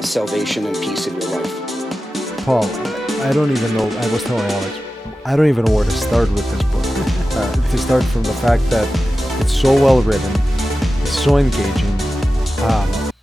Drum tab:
CC |----------------|----------------|----------------|x---------------|
HH |xxo-xxoxxxoxxxox|xxoxxxoxxxoxxxox|xxoxxxox--------|xxoxxxoxxxoxxxox|
SH |x-xxx-xxx-xxx-xx|x-xxx-xxx-xxx-xx|x-xxx-xx--------|x-xxx-xxx-xxx-xx|
SD |o---o---o--ro---|o-o-o-o-o-o-o-o-|oooooooo--------|---ro-------o--r|
BD |o---o---o---o---|o---o---o---o---|o---o-----------|o---o---o---o---|

CC |----------------|----------------|----------------|
HH |xxoxxxoxxxoxxxox|xxoxxxoxxxo-xxox|xxoxxxoxxxoxxxox|
SH |x-xxx-xxx-xxx-xx|x-xxx-xxx-xxx-xx|x-xxx-xxx-xxx-xx|
SD |---ro------ro---|---ro-------o--r|---ro------ro---|
BD |o---o---o---o---|o---o---o---o---|o---o---o---o---|